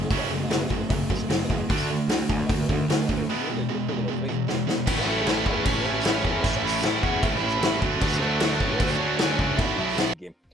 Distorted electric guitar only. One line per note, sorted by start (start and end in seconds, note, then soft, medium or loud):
0.11 0.29 F#3 medium
0.11 0.30 A3 medium
0.11 0.30 C#4 medium
0.31 0.48 F#3 medium
0.31 0.49 A3 medium
0.50 0.68 F#3 medium
0.50 0.68 A3 medium
0.70 0.88 F#3 medium
0.70 0.88 A3 medium
0.90 1.08 F#3 medium
0.90 1.08 A3 medium
1.10 1.28 F#3 medium
1.10 1.28 A3 medium
1.30 1.48 F#3 medium
1.30 1.48 A3 medium
1.50 1.68 F#3 medium
1.50 1.68 A3 medium
1.70 1.89 D3 medium
1.70 1.89 A3 loud
1.70 1.89 D4 loud
1.90 2.08 D3 medium
1.90 2.08 A3 medium
2.10 2.28 D3 medium
2.10 2.28 A3 loud
2.30 2.47 D3 medium
2.30 2.48 A3 medium
2.50 2.67 D3 medium
2.50 2.68 A3 medium
2.70 2.87 D3 medium
2.70 2.87 A3 medium
2.90 3.07 D3 medium
2.90 3.07 A3 medium
3.09 3.27 D3 medium
3.09 3.27 A3 medium
3.30 3.48 E3 medium
3.30 3.48 G#3 medium
3.30 3.48 B3 loud
3.49 3.67 E3 medium
3.49 3.67 G#3 medium
3.69 3.86 E3 medium
3.69 3.87 G#3 loud
3.89 4.06 E3 medium
3.89 4.06 G#3 medium
4.08 4.26 E3 medium
4.08 4.26 G#3 medium
4.29 4.46 E3 medium
4.29 4.46 G#3 medium
4.48 4.66 E3 medium
4.48 4.66 G#3 medium
4.67 4.85 E3 medium
4.67 4.85 G#3 medium
4.86 5.06 A2 medium
4.86 5.06 E3 loud
4.86 5.06 A3 loud
4.86 5.07 C#4 loud
4.86 5.07 E4 loud
5.06 5.25 A2 medium
5.06 5.26 E3 medium
5.06 5.26 A3 medium
5.06 5.26 C#4 loud
5.06 5.27 E4 loud
5.26 5.44 A2 loud
5.26 5.44 E3 loud
5.26 5.46 A3 medium
5.26 5.45 C#4 loud
5.26 5.45 E4 loud
5.45 5.63 A2 medium
5.45 5.64 E3 medium
5.45 5.65 A3 medium
5.45 5.64 C#4 medium
5.45 5.65 E4 medium
5.65 5.83 A2 medium
5.65 5.84 E3 medium
5.65 5.85 A3 medium
5.65 5.85 C#4 medium
5.65 5.85 E4 loud
5.85 6.03 A2 medium
5.85 6.03 E3 medium
5.85 6.05 A3 medium
5.85 6.04 C#4 medium
5.85 6.05 E4 medium
6.04 6.23 A2 medium
6.04 6.23 E3 medium
6.04 6.24 A3 medium
6.04 6.24 C#4 loud
6.04 6.24 E4 medium
6.24 6.42 A2 medium
6.24 6.43 E3 medium
6.24 6.44 A3 medium
6.24 6.43 C#4 medium
6.24 6.44 E4 loud
6.43 6.62 A2 loud
6.43 6.62 E3 loud
6.43 6.63 A3 loud
6.43 6.63 C#4 loud
6.43 6.63 E4 loud
6.63 6.82 A2 medium
6.63 6.82 E3 medium
6.63 6.83 A3 medium
6.63 6.83 C#4 loud
6.63 6.83 E4 loud
6.83 7.01 A2 medium
6.83 7.02 E3 medium
6.83 7.03 A3 loud
6.83 7.03 C#4 medium
6.83 7.03 E4 loud
7.03 7.21 A2 medium
7.03 7.22 E3 medium
7.03 7.22 A3 medium
7.03 7.22 C#4 medium
7.03 7.22 E4 loud
7.22 7.41 A2 medium
7.22 7.41 E3 medium
7.22 7.42 A3 loud
7.22 7.42 C#4 loud
7.22 7.42 E4 loud
7.42 7.60 A2 medium
7.42 7.60 E3 medium
7.42 7.61 A3 medium
7.42 7.61 C#4 medium
7.42 7.61 E4 loud
7.61 7.80 A2 medium
7.61 7.80 E3 medium
7.61 7.81 A3 medium
7.61 7.81 C#4 loud
7.61 7.81 E4 medium
7.82 8.00 D3 loud
7.82 8.01 F#3 loud
7.82 8.01 A3 loud
7.82 8.02 D4 loud
8.01 8.20 D3 loud
8.01 8.21 F#3 loud
8.01 8.21 A3 loud
8.01 8.22 D4 loud
8.21 8.40 D3 medium
8.21 8.41 F#3 loud
8.21 8.40 A3 loud
8.21 8.41 D4 loud
8.41 8.59 D3 loud
8.41 8.60 F#3 medium
8.41 8.59 A3 loud
8.41 8.60 D4 loud
8.60 8.79 D3 medium
8.60 8.79 F#3 medium
8.60 8.79 A3 medium
8.60 8.80 D4 loud
8.80 8.98 D3 medium
8.80 8.99 F#3 loud
8.80 8.99 A3 loud
8.80 9.00 D4 loud
9.00 9.19 D3 medium
9.00 9.19 F#3 medium
9.00 9.20 A3 medium
9.00 9.20 D4 loud
9.20 9.39 D3 medium
9.20 9.39 F#3 medium
9.20 9.40 A3 medium
9.20 9.40 D4 medium
9.40 9.58 D3 medium
9.40 9.58 F#3 medium
9.40 9.58 A3 loud
9.40 9.58 D4 loud
9.60 9.77 B2 medium
9.60 9.78 F#3 loud
9.60 9.78 B3 loud
9.60 9.78 D4 loud
9.79 9.98 B2 medium
9.79 9.98 F#3 loud
9.79 9.98 B3 loud
9.79 9.99 D4 loud
9.99 10.13 B2 medium
9.99 10.13 F#3 medium
9.99 10.13 B3 medium
9.99 10.13 D4 loud